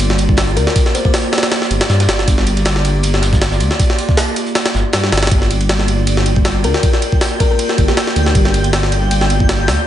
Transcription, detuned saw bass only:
0.00 0.58 G1 medium
0.57 0.66 D2 loud
1.71 1.80 G1 loud
1.89 2.07 G2 loud
2.08 2.26 G1 medium
2.28 3.02 G1 loud
3.03 3.62 G1 medium
3.61 3.70 D2 loud
4.75 4.84 G1 medium
4.94 5.11 G2 loud
5.12 5.30 G1 medium
5.31 6.06 G1 loud
6.07 6.66 G1 medium
6.64 6.73 D2 loud
7.78 7.87 G1 loud
8.16 8.33 D2 loud
8.35 9.10 G1 loud
9.11 9.70 G1 medium
9.68 9.77 D2 loud

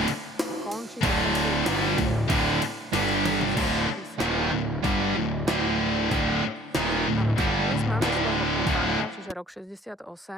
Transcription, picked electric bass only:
1.03 1.62 D1 loud
1.67 1.96 G1 loud
1.98 2.28 D1 medium
2.30 2.59 D1 loud
2.93 3.53 G1 loud
3.57 3.86 D1 medium
3.89 muted picked electric bass stroke soft
4.21 4.50 D#1 medium
4.53 4.82 D1 medium
4.84 5.14 G1 loud
5.17 5.46 D1 medium
5.48 6.08 D1 medium
6.12 6.41 D1 medium
6.44 muted picked electric bass stroke soft
6.76 7.05 D#1 medium
7.08 7.37 D1 medium
7.39 7.69 G1 medium
7.71 8.01 D1 medium
8.03 8.63 D1 medium
8.66 8.97 D1 medium
8.99 muted picked electric bass stroke soft

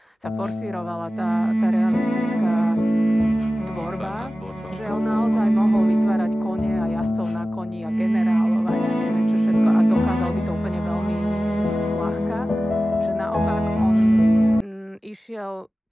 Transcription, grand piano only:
0.24 3.16 A2 soft
1.92 2.75 E3 soft
1.92 2.75 A3 soft
1.92 2.75 C#4 soft
2.77 3.18 E3 soft
2.77 3.18 A3 soft
2.77 3.19 C#4 soft
3.20 6.54 D2 soft
4.88 5.71 F#3 soft
4.88 5.71 A3 soft
4.88 5.71 D4 soft
5.73 6.55 F#3 soft
5.73 6.55 A3 soft
5.73 6.55 D4 soft
6.58 6.99 D2 soft
7.00 9.92 A2 soft
8.68 9.51 E3 soft
8.68 9.51 A3 soft
8.68 9.51 C#4 soft
9.53 9.94 E3 soft
9.53 9.94 A3 soft
9.53 9.95 C#4 soft
9.96 13.30 E2 soft
11.64 12.46 E3 soft
11.64 12.47 G#3 soft
11.64 12.47 B3 soft
12.49 13.31 E3 soft
12.49 13.31 G#3 soft
12.49 13.31 B3 soft
12.49 12.69 D5 soft
12.71 12.90 E5 soft
12.92 13.31 E5 soft
13.34 13.75 E2 soft
13.34 13.73 G#5 soft
13.76 14.60 A2 soft
14.19 14.61 E3 soft

